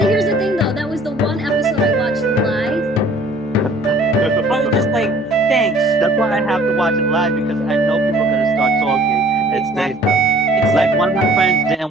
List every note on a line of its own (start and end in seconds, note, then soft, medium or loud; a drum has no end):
0.00 0.60 D2 medium
0.00 0.33 D5 medium
0.00 frame drum medium
0.32 0.60 C5 medium
0.32 frame drum medium
0.60 5.30 D2 medium
0.60 frame drum medium
1.19 frame drum medium
1.49 1.63 D5 medium
1.49 frame drum medium
1.64 1.70 E5 loud
1.78 1.95 D5 loud
1.78 frame drum medium
1.93 2.21 C5 medium
2.22 2.38 B4 medium
2.36 2.96 C5 medium
2.36 frame drum medium
2.67 frame drum medium
2.96 frame drum medium
3.55 frame drum medium
3.84 4.01 D5 medium
3.84 frame drum medium
3.99 4.13 E5 loud
4.13 4.28 D5 loud
4.13 frame drum medium
4.28 4.42 D5 medium
4.42 4.75 C5 medium
4.42 frame drum soft
4.73 5.18 D5 medium
4.73 frame drum medium
5.03 frame drum medium
5.30 10.04 D2 medium
5.30 5.73 E5 loud
5.74 6.19 D5 medium
6.18 6.47 C5 medium
6.48 6.57 B4 medium
6.55 6.62 C5 medium
6.61 7.37 B4 medium
7.70 8.10 D5 medium
8.13 8.59 E5 medium
8.57 8.85 F#5 medium
8.86 9.70 G5 loud
10.03 11.75 D2 medium
10.03 10.49 F#5 loud
10.03 frame drum medium
10.33 frame drum soft
10.48 10.95 E5 medium
10.62 frame drum medium
10.92 11.14 D5 medium
10.92 frame drum medium
11.15 11.22 G5 medium
11.21 11.64 F#5 loud
11.21 frame drum medium
11.51 frame drum soft
11.65 11.75 E5 medium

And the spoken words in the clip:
here's the thing though, that was the one episode I watched live. I was just like, thanks. That's why I have to watch it live because I know people are gonna start talking and say Exactly. stuff. Exactly. Like one of my friends didn't